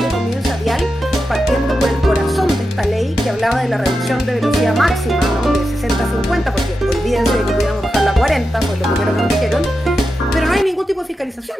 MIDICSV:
0, 0, Header, 1, 5, 480
1, 0, Start_track
1, 0, Key_signature, -3, "minor"
1, 0, Tempo, 340522
1, 144, Time_signature, 4, 2, 24, 8
1, 14974, End_track
2, 0, Start_track
2, 0, Title_t, "Hollow-body jazz guitar"
2, 0, Program_c, 0, 26
2, 0, Note_on_c, 0, 64, 75
2, 0, Note_on_c, 0, 76, 96
2, 142, Note_off_c, 0, 76, 0
2, 146, Note_off_c, 0, 64, 0
2, 178, Note_on_c, 0, 77, 85
2, 185, Note_on_c, 0, 65, 69
2, 354, Note_off_c, 0, 77, 0
2, 359, Note_off_c, 0, 65, 0
2, 1145, Note_on_c, 0, 70, 75
2, 1427, Note_off_c, 0, 70, 0
2, 1435, Note_on_c, 0, 72, 93
2, 1591, Note_off_c, 0, 72, 0
2, 1619, Note_on_c, 0, 74, 83
2, 1902, Note_off_c, 0, 74, 0
2, 1908, Note_on_c, 0, 75, 101
2, 2068, Note_off_c, 0, 75, 0
2, 2091, Note_on_c, 0, 73, 84
2, 2381, Note_off_c, 0, 73, 0
2, 2389, Note_on_c, 0, 72, 93
2, 2549, Note_off_c, 0, 72, 0
2, 2578, Note_on_c, 0, 70, 79
2, 2865, Note_off_c, 0, 70, 0
2, 2881, Note_on_c, 0, 67, 90
2, 3945, Note_off_c, 0, 67, 0
2, 6235, Note_on_c, 0, 62, 78
2, 6240, Note_on_c, 0, 74, 89
2, 6394, Note_off_c, 0, 74, 0
2, 6396, Note_off_c, 0, 62, 0
2, 6427, Note_on_c, 0, 63, 57
2, 6428, Note_on_c, 0, 75, 78
2, 6710, Note_off_c, 0, 75, 0
2, 6712, Note_off_c, 0, 63, 0
2, 6717, Note_on_c, 0, 65, 80
2, 6719, Note_on_c, 0, 77, 80
2, 6874, Note_off_c, 0, 77, 0
2, 6876, Note_off_c, 0, 65, 0
2, 6905, Note_on_c, 0, 66, 78
2, 6911, Note_on_c, 0, 78, 90
2, 7177, Note_off_c, 0, 78, 0
2, 7182, Note_on_c, 0, 77, 102
2, 7183, Note_off_c, 0, 66, 0
2, 7189, Note_on_c, 0, 65, 80
2, 7348, Note_off_c, 0, 77, 0
2, 7351, Note_off_c, 0, 65, 0
2, 7381, Note_on_c, 0, 76, 83
2, 7391, Note_on_c, 0, 64, 56
2, 7669, Note_off_c, 0, 76, 0
2, 7672, Note_off_c, 0, 64, 0
2, 7680, Note_on_c, 0, 74, 93
2, 7691, Note_on_c, 0, 62, 76
2, 8745, Note_off_c, 0, 74, 0
2, 8751, Note_off_c, 0, 62, 0
2, 9601, Note_on_c, 0, 67, 90
2, 9791, Note_off_c, 0, 67, 0
2, 9791, Note_on_c, 0, 68, 78
2, 10073, Note_off_c, 0, 68, 0
2, 10091, Note_on_c, 0, 70, 92
2, 10242, Note_off_c, 0, 70, 0
2, 10277, Note_on_c, 0, 72, 82
2, 10556, Note_off_c, 0, 72, 0
2, 10562, Note_on_c, 0, 75, 106
2, 10717, Note_off_c, 0, 75, 0
2, 10750, Note_on_c, 0, 74, 89
2, 11032, Note_off_c, 0, 74, 0
2, 11042, Note_on_c, 0, 77, 99
2, 11197, Note_off_c, 0, 77, 0
2, 11215, Note_on_c, 0, 79, 107
2, 11504, Note_off_c, 0, 79, 0
2, 11507, Note_on_c, 0, 77, 91
2, 11951, Note_off_c, 0, 77, 0
2, 12461, Note_on_c, 0, 80, 104
2, 12659, Note_off_c, 0, 80, 0
2, 12659, Note_on_c, 0, 79, 104
2, 12946, Note_off_c, 0, 79, 0
2, 12947, Note_on_c, 0, 77, 102
2, 13109, Note_off_c, 0, 77, 0
2, 13136, Note_on_c, 0, 75, 86
2, 13421, Note_off_c, 0, 75, 0
2, 13426, Note_on_c, 0, 74, 91
2, 13588, Note_off_c, 0, 74, 0
2, 13613, Note_on_c, 0, 72, 85
2, 13902, Note_off_c, 0, 72, 0
2, 13903, Note_on_c, 0, 65, 96
2, 14004, Note_off_c, 0, 65, 0
2, 14974, End_track
3, 0, Start_track
3, 0, Title_t, "Tonewheel organ"
3, 0, Program_c, 1, 16
3, 2077, Note_on_c, 1, 53, 63
3, 2082, Note_on_c, 1, 58, 59
3, 2084, Note_on_c, 1, 60, 54
3, 2089, Note_on_c, 1, 68, 69
3, 2091, Note_on_c, 1, 61, 59
3, 2802, Note_off_c, 1, 53, 0
3, 2804, Note_off_c, 1, 58, 0
3, 2805, Note_off_c, 1, 60, 0
3, 2808, Note_off_c, 1, 68, 0
3, 2809, Note_off_c, 1, 61, 0
3, 2862, Note_on_c, 1, 53, 64
3, 2862, Note_on_c, 1, 58, 64
3, 2867, Note_on_c, 1, 61, 66
3, 2870, Note_on_c, 1, 63, 66
3, 2874, Note_on_c, 1, 67, 81
3, 3477, Note_off_c, 1, 58, 0
3, 3478, Note_off_c, 1, 53, 0
3, 3480, Note_off_c, 1, 61, 0
3, 3482, Note_off_c, 1, 63, 0
3, 3484, Note_off_c, 1, 67, 0
3, 5442, Note_on_c, 1, 53, 64
3, 5446, Note_on_c, 1, 57, 55
3, 5446, Note_on_c, 1, 72, 59
3, 5454, Note_on_c, 1, 64, 59
3, 5460, Note_on_c, 1, 67, 67
3, 5918, Note_off_c, 1, 53, 0
3, 5919, Note_off_c, 1, 57, 0
3, 5919, Note_off_c, 1, 72, 0
3, 5924, Note_off_c, 1, 64, 0
3, 5927, Note_off_c, 1, 67, 0
3, 7353, Note_on_c, 1, 54, 49
3, 7358, Note_on_c, 1, 60, 51
3, 7359, Note_on_c, 1, 58, 51
3, 7360, Note_on_c, 1, 62, 48
3, 7363, Note_on_c, 1, 65, 59
3, 7833, Note_off_c, 1, 54, 0
3, 7836, Note_off_c, 1, 58, 0
3, 7836, Note_off_c, 1, 60, 0
3, 7837, Note_off_c, 1, 62, 0
3, 7838, Note_off_c, 1, 65, 0
3, 8314, Note_on_c, 1, 58, 61
3, 8318, Note_on_c, 1, 55, 70
3, 8319, Note_on_c, 1, 62, 60
3, 8326, Note_on_c, 1, 65, 65
3, 8329, Note_on_c, 1, 67, 75
3, 9041, Note_off_c, 1, 58, 0
3, 9044, Note_off_c, 1, 55, 0
3, 9044, Note_off_c, 1, 62, 0
3, 9047, Note_off_c, 1, 65, 0
3, 9049, Note_off_c, 1, 67, 0
3, 10236, Note_on_c, 1, 56, 73
3, 10243, Note_on_c, 1, 60, 61
3, 10245, Note_on_c, 1, 63, 61
3, 10247, Note_on_c, 1, 65, 61
3, 10250, Note_on_c, 1, 67, 74
3, 10714, Note_off_c, 1, 56, 0
3, 10717, Note_off_c, 1, 60, 0
3, 10718, Note_off_c, 1, 63, 0
3, 10719, Note_off_c, 1, 65, 0
3, 10721, Note_off_c, 1, 67, 0
3, 12455, Note_on_c, 1, 58, 78
3, 12459, Note_on_c, 1, 60, 70
3, 12467, Note_on_c, 1, 63, 70
3, 12467, Note_on_c, 1, 67, 91
3, 12469, Note_on_c, 1, 65, 74
3, 13073, Note_off_c, 1, 58, 0
3, 13075, Note_off_c, 1, 60, 0
3, 13079, Note_off_c, 1, 63, 0
3, 13079, Note_off_c, 1, 67, 0
3, 13080, Note_off_c, 1, 65, 0
3, 14371, Note_on_c, 1, 58, 72
3, 14375, Note_on_c, 1, 62, 63
3, 14376, Note_on_c, 1, 60, 64
3, 14379, Note_on_c, 1, 65, 68
3, 14385, Note_on_c, 1, 68, 81
3, 14974, Note_off_c, 1, 58, 0
3, 14974, Note_off_c, 1, 60, 0
3, 14974, Note_off_c, 1, 62, 0
3, 14974, Note_off_c, 1, 65, 0
3, 14974, Note_off_c, 1, 68, 0
3, 14974, End_track
4, 0, Start_track
4, 0, Title_t, "Tonewheel organ"
4, 0, Program_c, 2, 16
4, 144, Note_on_c, 2, 43, 78
4, 610, Note_off_c, 2, 43, 0
4, 627, Note_on_c, 2, 39, 79
4, 1092, Note_off_c, 2, 39, 0
4, 1108, Note_on_c, 2, 38, 79
4, 1574, Note_off_c, 2, 38, 0
4, 1587, Note_on_c, 2, 36, 77
4, 2054, Note_off_c, 2, 36, 0
4, 2077, Note_on_c, 2, 34, 78
4, 2539, Note_off_c, 2, 34, 0
4, 2554, Note_on_c, 2, 37, 90
4, 3018, Note_off_c, 2, 37, 0
4, 3031, Note_on_c, 2, 39, 82
4, 3497, Note_off_c, 2, 39, 0
4, 3514, Note_on_c, 2, 43, 83
4, 3978, Note_off_c, 2, 43, 0
4, 3993, Note_on_c, 2, 41, 86
4, 4458, Note_off_c, 2, 41, 0
4, 4475, Note_on_c, 2, 45, 89
4, 4761, Note_off_c, 2, 45, 0
4, 4778, Note_on_c, 2, 45, 38
4, 4864, Note_off_c, 2, 45, 0
4, 4952, Note_on_c, 2, 48, 84
4, 5418, Note_off_c, 2, 48, 0
4, 5430, Note_on_c, 2, 47, 86
4, 5897, Note_off_c, 2, 47, 0
4, 5915, Note_on_c, 2, 45, 88
4, 6380, Note_off_c, 2, 45, 0
4, 6392, Note_on_c, 2, 43, 90
4, 6858, Note_off_c, 2, 43, 0
4, 6875, Note_on_c, 2, 38, 80
4, 7340, Note_off_c, 2, 38, 0
4, 7351, Note_on_c, 2, 34, 85
4, 7818, Note_off_c, 2, 34, 0
4, 7828, Note_on_c, 2, 31, 81
4, 8296, Note_off_c, 2, 31, 0
4, 8314, Note_on_c, 2, 36, 88
4, 8779, Note_off_c, 2, 36, 0
4, 8794, Note_on_c, 2, 34, 83
4, 9259, Note_off_c, 2, 34, 0
4, 9272, Note_on_c, 2, 31, 87
4, 9738, Note_off_c, 2, 31, 0
4, 9756, Note_on_c, 2, 29, 83
4, 10220, Note_off_c, 2, 29, 0
4, 10231, Note_on_c, 2, 32, 86
4, 10697, Note_off_c, 2, 32, 0
4, 10716, Note_on_c, 2, 34, 88
4, 11002, Note_off_c, 2, 34, 0
4, 11023, Note_on_c, 2, 34, 39
4, 11108, Note_off_c, 2, 34, 0
4, 11195, Note_on_c, 2, 38, 86
4, 11481, Note_off_c, 2, 38, 0
4, 11508, Note_on_c, 2, 38, 45
4, 11591, Note_off_c, 2, 38, 0
4, 11671, Note_on_c, 2, 39, 85
4, 12136, Note_off_c, 2, 39, 0
4, 12149, Note_on_c, 2, 41, 89
4, 12615, Note_off_c, 2, 41, 0
4, 12627, Note_on_c, 2, 43, 85
4, 13094, Note_off_c, 2, 43, 0
4, 13109, Note_on_c, 2, 39, 89
4, 13574, Note_off_c, 2, 39, 0
4, 13586, Note_on_c, 2, 38, 89
4, 14052, Note_off_c, 2, 38, 0
4, 14066, Note_on_c, 2, 36, 93
4, 14532, Note_off_c, 2, 36, 0
4, 14550, Note_on_c, 2, 34, 88
4, 14837, Note_off_c, 2, 34, 0
4, 14854, Note_on_c, 2, 34, 44
4, 14940, Note_off_c, 2, 34, 0
4, 14974, End_track
5, 0, Start_track
5, 0, Title_t, "Drums"
5, 139, Note_on_c, 9, 51, 63
5, 145, Note_on_c, 9, 36, 24
5, 280, Note_off_c, 9, 51, 0
5, 286, Note_off_c, 9, 36, 0
5, 452, Note_on_c, 9, 51, 44
5, 593, Note_off_c, 9, 51, 0
5, 628, Note_on_c, 9, 44, 59
5, 628, Note_on_c, 9, 51, 65
5, 629, Note_on_c, 9, 36, 21
5, 634, Note_on_c, 9, 38, 65
5, 769, Note_off_c, 9, 44, 0
5, 769, Note_off_c, 9, 51, 0
5, 770, Note_off_c, 9, 36, 0
5, 775, Note_off_c, 9, 38, 0
5, 939, Note_on_c, 9, 38, 54
5, 1080, Note_off_c, 9, 38, 0
5, 1109, Note_on_c, 9, 51, 60
5, 1112, Note_on_c, 9, 36, 19
5, 1250, Note_off_c, 9, 51, 0
5, 1253, Note_off_c, 9, 36, 0
5, 1591, Note_on_c, 9, 44, 57
5, 1591, Note_on_c, 9, 51, 64
5, 1593, Note_on_c, 9, 36, 22
5, 1597, Note_on_c, 9, 38, 67
5, 1732, Note_off_c, 9, 44, 0
5, 1732, Note_off_c, 9, 51, 0
5, 1734, Note_off_c, 9, 36, 0
5, 1738, Note_off_c, 9, 38, 0
5, 1900, Note_on_c, 9, 51, 44
5, 2041, Note_off_c, 9, 51, 0
5, 2070, Note_on_c, 9, 51, 62
5, 2076, Note_on_c, 9, 36, 23
5, 2211, Note_off_c, 9, 51, 0
5, 2217, Note_off_c, 9, 36, 0
5, 2549, Note_on_c, 9, 44, 57
5, 2549, Note_on_c, 9, 51, 66
5, 2555, Note_on_c, 9, 38, 66
5, 2556, Note_on_c, 9, 36, 23
5, 2690, Note_off_c, 9, 44, 0
5, 2690, Note_off_c, 9, 51, 0
5, 2696, Note_off_c, 9, 38, 0
5, 2697, Note_off_c, 9, 36, 0
5, 2867, Note_on_c, 9, 36, 51
5, 3008, Note_off_c, 9, 36, 0
5, 3035, Note_on_c, 9, 51, 59
5, 3037, Note_on_c, 9, 36, 18
5, 3176, Note_off_c, 9, 51, 0
5, 3178, Note_off_c, 9, 36, 0
5, 3509, Note_on_c, 9, 44, 51
5, 3509, Note_on_c, 9, 51, 62
5, 3513, Note_on_c, 9, 36, 20
5, 3515, Note_on_c, 9, 38, 68
5, 3650, Note_off_c, 9, 44, 0
5, 3650, Note_off_c, 9, 51, 0
5, 3654, Note_off_c, 9, 36, 0
5, 3656, Note_off_c, 9, 38, 0
5, 3817, Note_on_c, 9, 51, 44
5, 3958, Note_off_c, 9, 51, 0
5, 3990, Note_on_c, 9, 51, 54
5, 3994, Note_on_c, 9, 36, 23
5, 4131, Note_off_c, 9, 51, 0
5, 4135, Note_off_c, 9, 36, 0
5, 4475, Note_on_c, 9, 36, 22
5, 4476, Note_on_c, 9, 44, 48
5, 4476, Note_on_c, 9, 51, 68
5, 4482, Note_on_c, 9, 38, 69
5, 4616, Note_off_c, 9, 36, 0
5, 4617, Note_off_c, 9, 44, 0
5, 4617, Note_off_c, 9, 51, 0
5, 4623, Note_off_c, 9, 38, 0
5, 4781, Note_on_c, 9, 51, 42
5, 4921, Note_off_c, 9, 51, 0
5, 4951, Note_on_c, 9, 51, 61
5, 4954, Note_on_c, 9, 36, 18
5, 5092, Note_off_c, 9, 51, 0
5, 5095, Note_off_c, 9, 36, 0
5, 5433, Note_on_c, 9, 44, 60
5, 5433, Note_on_c, 9, 51, 70
5, 5434, Note_on_c, 9, 36, 20
5, 5439, Note_on_c, 9, 38, 64
5, 5574, Note_off_c, 9, 44, 0
5, 5574, Note_off_c, 9, 51, 0
5, 5575, Note_off_c, 9, 36, 0
5, 5580, Note_off_c, 9, 38, 0
5, 5737, Note_on_c, 9, 51, 48
5, 5878, Note_off_c, 9, 51, 0
5, 5915, Note_on_c, 9, 51, 62
5, 5916, Note_on_c, 9, 36, 24
5, 6056, Note_off_c, 9, 36, 0
5, 6056, Note_off_c, 9, 51, 0
5, 6392, Note_on_c, 9, 44, 58
5, 6392, Note_on_c, 9, 51, 77
5, 6394, Note_on_c, 9, 36, 21
5, 6398, Note_on_c, 9, 38, 66
5, 6533, Note_off_c, 9, 44, 0
5, 6533, Note_off_c, 9, 51, 0
5, 6535, Note_off_c, 9, 36, 0
5, 6539, Note_off_c, 9, 38, 0
5, 6706, Note_on_c, 9, 51, 44
5, 6847, Note_off_c, 9, 51, 0
5, 6873, Note_on_c, 9, 51, 61
5, 6877, Note_on_c, 9, 36, 24
5, 7014, Note_off_c, 9, 51, 0
5, 7018, Note_off_c, 9, 36, 0
5, 7349, Note_on_c, 9, 44, 52
5, 7349, Note_on_c, 9, 51, 68
5, 7354, Note_on_c, 9, 36, 25
5, 7354, Note_on_c, 9, 38, 70
5, 7490, Note_off_c, 9, 44, 0
5, 7490, Note_off_c, 9, 51, 0
5, 7495, Note_off_c, 9, 36, 0
5, 7495, Note_off_c, 9, 38, 0
5, 7654, Note_on_c, 9, 51, 46
5, 7795, Note_off_c, 9, 51, 0
5, 7818, Note_on_c, 9, 51, 62
5, 7831, Note_on_c, 9, 36, 19
5, 7959, Note_off_c, 9, 51, 0
5, 7972, Note_off_c, 9, 36, 0
5, 8306, Note_on_c, 9, 44, 52
5, 8306, Note_on_c, 9, 51, 63
5, 8312, Note_on_c, 9, 38, 73
5, 8313, Note_on_c, 9, 36, 20
5, 8447, Note_off_c, 9, 44, 0
5, 8447, Note_off_c, 9, 51, 0
5, 8453, Note_off_c, 9, 38, 0
5, 8454, Note_off_c, 9, 36, 0
5, 8791, Note_on_c, 9, 51, 66
5, 8795, Note_on_c, 9, 36, 24
5, 8932, Note_off_c, 9, 51, 0
5, 8936, Note_off_c, 9, 36, 0
5, 9264, Note_on_c, 9, 44, 55
5, 9264, Note_on_c, 9, 51, 74
5, 9270, Note_on_c, 9, 38, 68
5, 9273, Note_on_c, 9, 36, 24
5, 9405, Note_off_c, 9, 44, 0
5, 9405, Note_off_c, 9, 51, 0
5, 9410, Note_off_c, 9, 38, 0
5, 9414, Note_off_c, 9, 36, 0
5, 9752, Note_on_c, 9, 51, 64
5, 9756, Note_on_c, 9, 36, 23
5, 9893, Note_off_c, 9, 51, 0
5, 9897, Note_off_c, 9, 36, 0
5, 10227, Note_on_c, 9, 44, 57
5, 10227, Note_on_c, 9, 51, 68
5, 10233, Note_on_c, 9, 38, 75
5, 10235, Note_on_c, 9, 36, 22
5, 10368, Note_off_c, 9, 44, 0
5, 10368, Note_off_c, 9, 51, 0
5, 10374, Note_off_c, 9, 38, 0
5, 10376, Note_off_c, 9, 36, 0
5, 10534, Note_on_c, 9, 51, 48
5, 10675, Note_off_c, 9, 51, 0
5, 10713, Note_on_c, 9, 51, 67
5, 10716, Note_on_c, 9, 36, 21
5, 10854, Note_off_c, 9, 51, 0
5, 10857, Note_off_c, 9, 36, 0
5, 11193, Note_on_c, 9, 44, 54
5, 11193, Note_on_c, 9, 51, 75
5, 11195, Note_on_c, 9, 36, 20
5, 11198, Note_on_c, 9, 38, 69
5, 11334, Note_off_c, 9, 44, 0
5, 11334, Note_off_c, 9, 51, 0
5, 11336, Note_off_c, 9, 36, 0
5, 11339, Note_off_c, 9, 38, 0
5, 11506, Note_on_c, 9, 36, 54
5, 11647, Note_off_c, 9, 36, 0
5, 11665, Note_on_c, 9, 51, 62
5, 11673, Note_on_c, 9, 36, 19
5, 11806, Note_off_c, 9, 51, 0
5, 11814, Note_off_c, 9, 36, 0
5, 12140, Note_on_c, 9, 44, 54
5, 12140, Note_on_c, 9, 51, 69
5, 12146, Note_on_c, 9, 38, 70
5, 12150, Note_on_c, 9, 36, 20
5, 12281, Note_off_c, 9, 44, 0
5, 12281, Note_off_c, 9, 51, 0
5, 12287, Note_off_c, 9, 38, 0
5, 12291, Note_off_c, 9, 36, 0
5, 12459, Note_on_c, 9, 51, 50
5, 12600, Note_off_c, 9, 51, 0
5, 12625, Note_on_c, 9, 51, 64
5, 12631, Note_on_c, 9, 36, 20
5, 12766, Note_off_c, 9, 51, 0
5, 12772, Note_off_c, 9, 36, 0
5, 13107, Note_on_c, 9, 44, 60
5, 13107, Note_on_c, 9, 51, 71
5, 13111, Note_on_c, 9, 36, 21
5, 13113, Note_on_c, 9, 38, 77
5, 13248, Note_off_c, 9, 44, 0
5, 13248, Note_off_c, 9, 51, 0
5, 13252, Note_off_c, 9, 36, 0
5, 13254, Note_off_c, 9, 38, 0
5, 13414, Note_on_c, 9, 51, 50
5, 13555, Note_off_c, 9, 51, 0
5, 13583, Note_on_c, 9, 51, 65
5, 13588, Note_on_c, 9, 36, 23
5, 13724, Note_off_c, 9, 51, 0
5, 13729, Note_off_c, 9, 36, 0
5, 14068, Note_on_c, 9, 44, 56
5, 14068, Note_on_c, 9, 51, 77
5, 14069, Note_on_c, 9, 36, 27
5, 14074, Note_on_c, 9, 38, 78
5, 14209, Note_off_c, 9, 44, 0
5, 14209, Note_off_c, 9, 51, 0
5, 14210, Note_off_c, 9, 36, 0
5, 14215, Note_off_c, 9, 38, 0
5, 14548, Note_on_c, 9, 51, 69
5, 14551, Note_on_c, 9, 36, 21
5, 14689, Note_off_c, 9, 51, 0
5, 14692, Note_off_c, 9, 36, 0
5, 14717, Note_on_c, 9, 38, 30
5, 14858, Note_off_c, 9, 38, 0
5, 14877, Note_on_c, 9, 38, 50
5, 14974, Note_off_c, 9, 38, 0
5, 14974, End_track
0, 0, End_of_file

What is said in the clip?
de convivencia vial, partiendo por el corazón de esta ley que hablaba de la reducción de velocidad máxima, ¿no? De 60 a 50, porque olvídense de que pudiéramos bajarla a 40, fue lo primero que nos dijeron, pero no hay ningún tipo de fiscalización.